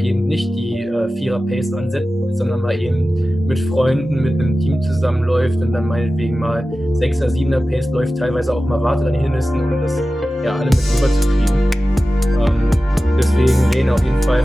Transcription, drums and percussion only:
10.72 kick, closed hi-hat, crash
10.97 closed hi-hat
11.22 closed hi-hat
11.47 closed hi-hat
11.72 finger snap, closed hi-hat
11.97 kick, closed hi-hat
12.22 closed hi-hat
12.47 kick
12.72 kick, closed hi-hat
12.97 kick, closed hi-hat
13.22 closed hi-hat
13.47 open hi-hat
13.72 finger snap, closed hi-hat
13.97 kick, closed hi-hat
14.22 closed hi-hat

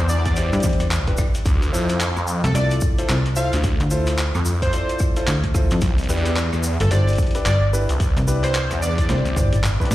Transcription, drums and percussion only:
0.09 shaker
0.25 kick, closed hi-hat, shaker
0.36 closed hi-hat, shaker
0.52 closed hi-hat, shaker
0.55 closed hi-hat
0.60 kick, closed hi-hat, shaker
0.64 closed hi-hat
0.69 closed hi-hat
0.73 closed hi-hat
0.79 cross-stick, closed hi-hat, shaker
0.91 clap, closed hi-hat, shaker
1.07 kick, closed hi-hat
1.17 kick, cross-stick, shaker
1.35 closed hi-hat, shaker
1.45 kick, closed hi-hat, shaker
1.62 closed hi-hat, shaker
1.74 shaker
1.89 closed hi-hat, shaker
2.00 clap, closed hi-hat, shaker
2.16 cross-stick, shaker
2.27 shaker
2.44 closed hi-hat, shaker
2.55 closed hi-hat, shaker
2.71 closed hi-hat, shaker
2.81 kick, shaker
2.98 closed hi-hat, shaker
3.09 clap, closed hi-hat, shaker
3.26 closed hi-hat
3.36 shaker
3.53 closed hi-hat, shaker
3.63 kick, closed hi-hat, shaker
3.80 closed hi-hat, shaker
3.90 shaker
4.06 clap, closed hi-hat, shaker
4.18 clap, closed hi-hat, shaker
4.35 cross-stick, shaker
4.45 shaker
4.62 kick, closed hi-hat, shaker
4.73 closed hi-hat, shaker
4.89 closed hi-hat, shaker
4.99 kick, cross-stick, shaker
5.16 closed hi-hat, shaker
5.27 clap, closed hi-hat, shaker
5.44 kick, closed hi-hat
5.54 kick, cross-stick, shaker
5.70 closed hi-hat, shaker
5.81 kick, closed hi-hat, shaker
5.98 closed hi-hat, shaker
6.04 closed hi-hat
6.09 closed hi-hat, shaker
6.17 closed hi-hat
6.25 closed hi-hat, shaker
6.36 clap, closed hi-hat, shaker
6.53 cross-stick, shaker
6.63 shaker
6.80 closed hi-hat, shaker
6.91 closed hi-hat, shaker
7.07 closed hi-hat, shaker
7.10 closed hi-hat
7.13 closed hi-hat
7.16 closed hi-hat, shaker
7.18 kick, closed hi-hat
7.22 closed hi-hat
7.27 closed hi-hat
7.31 closed hi-hat
7.35 closed hi-hat, shaker
7.46 clap, closed hi-hat, shaker
7.74 shaker
7.89 closed hi-hat, shaker
8.00 kick, closed hi-hat, shaker
8.17 closed hi-hat, shaker
8.28 shaker
8.44 clap, closed hi-hat, shaker
8.54 clap, closed hi-hat, shaker
8.71 cross-stick, closed hi-hat, shaker
8.82 shaker
8.98 kick, closed hi-hat, shaker
9.09 snare, closed hi-hat, shaker
9.25 closed hi-hat, high tom, shaker
9.36 kick, shaker
9.53 closed hi-hat, mid tom, shaker
9.64 clap, closed hi-hat, mid tom, shaker
9.80 kick, shaker
9.85 closed hi-hat
9.91 kick, snare, shaker

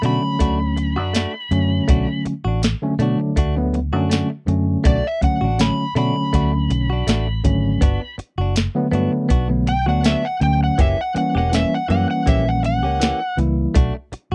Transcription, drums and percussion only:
0.03 closed hi-hat
0.40 kick, closed hi-hat
0.77 closed hi-hat
1.15 snare, closed hi-hat, tambourine
1.51 closed hi-hat
1.89 kick, closed hi-hat
2.26 closed hi-hat
2.63 snare, closed hi-hat, tambourine
3.00 closed hi-hat
3.37 kick, closed hi-hat
3.74 closed hi-hat
4.11 snare, closed hi-hat, tambourine
4.48 closed hi-hat
4.85 kick, closed hi-hat
5.22 kick, closed hi-hat
5.59 snare, closed hi-hat, tambourine
5.96 closed hi-hat
6.33 kick, closed hi-hat
6.70 closed hi-hat
7.08 snare, closed hi-hat, tambourine
7.45 kick, closed hi-hat
7.82 kick, closed hi-hat
8.19 closed hi-hat
8.56 snare, closed hi-hat, tambourine
8.93 closed hi-hat
9.30 kick, closed hi-hat
9.67 closed hi-hat
10.04 snare, closed hi-hat, tambourine
10.41 closed hi-hat
10.79 kick, closed hi-hat
11.16 closed hi-hat
11.53 snare, closed hi-hat, tambourine
11.90 closed hi-hat
12.27 kick, closed hi-hat
12.64 closed hi-hat
13.01 snare, closed hi-hat, tambourine
13.38 closed hi-hat
13.75 kick, closed hi-hat
14.13 closed hi-hat

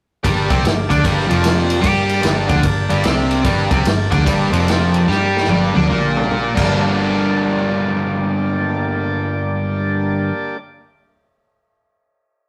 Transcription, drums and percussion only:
0.24 kick, ride
0.50 kick, ride
0.65 snare, ride
0.90 kick, ride
1.04 kick, ride
1.20 snare
1.31 ride
1.44 snare, ride
1.70 ride
1.84 kick, ride
2.09 ride
2.23 snare, ride
2.49 kick, ride
2.63 kick, ride
2.90 ride
3.04 snare, ride
3.31 ride
3.44 kick, ride
3.71 kick, ride
3.85 snare, ride
4.12 kick, ride
4.26 kick, ride
4.53 ride
4.68 snare, ride
4.94 ride
5.11 snare
5.37 snare
5.44 snare
5.49 high tom
5.76 high tom
5.83 mid tom
5.91 mid tom
6.17 mid tom
6.24 mid tom
6.31 mid tom
6.57 kick, crash

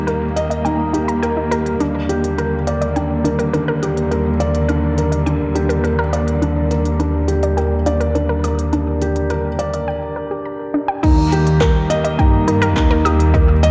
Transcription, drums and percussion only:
0.08 closed hi-hat
0.37 closed hi-hat
0.51 closed hi-hat
0.65 closed hi-hat
0.94 closed hi-hat
1.09 closed hi-hat
1.23 closed hi-hat
1.52 closed hi-hat
1.66 closed hi-hat
1.80 closed hi-hat
2.09 closed hi-hat
2.24 closed hi-hat
2.38 closed hi-hat
2.67 closed hi-hat
2.82 closed hi-hat
2.96 closed hi-hat
3.25 closed hi-hat
3.39 closed hi-hat
3.54 closed hi-hat
3.83 closed hi-hat
3.97 closed hi-hat
4.12 closed hi-hat
4.40 closed hi-hat
4.55 closed hi-hat
4.69 closed hi-hat
4.98 closed hi-hat
5.12 closed hi-hat
5.27 closed hi-hat
5.56 closed hi-hat
5.70 closed hi-hat
5.85 closed hi-hat
6.13 closed hi-hat
6.28 closed hi-hat
6.42 closed hi-hat
6.71 closed hi-hat
6.85 closed hi-hat
7.00 closed hi-hat
7.28 closed hi-hat
7.43 closed hi-hat
7.58 closed hi-hat
7.86 closed hi-hat
8.01 closed hi-hat
8.15 closed hi-hat
8.44 closed hi-hat
8.59 closed hi-hat
8.73 closed hi-hat
9.02 closed hi-hat
9.16 closed hi-hat
9.30 closed hi-hat
9.59 closed hi-hat
9.74 closed hi-hat
11.03 kick, closed hi-hat, crash
11.32 closed hi-hat
11.47 closed hi-hat
11.61 kick, clap, closed hi-hat
11.90 closed hi-hat
12.05 closed hi-hat
12.19 kick, closed hi-hat
12.48 closed hi-hat
12.63 closed hi-hat
12.77 kick, clap, closed hi-hat
13.06 closed hi-hat
13.20 closed hi-hat
13.34 kick, closed hi-hat
13.63 closed hi-hat

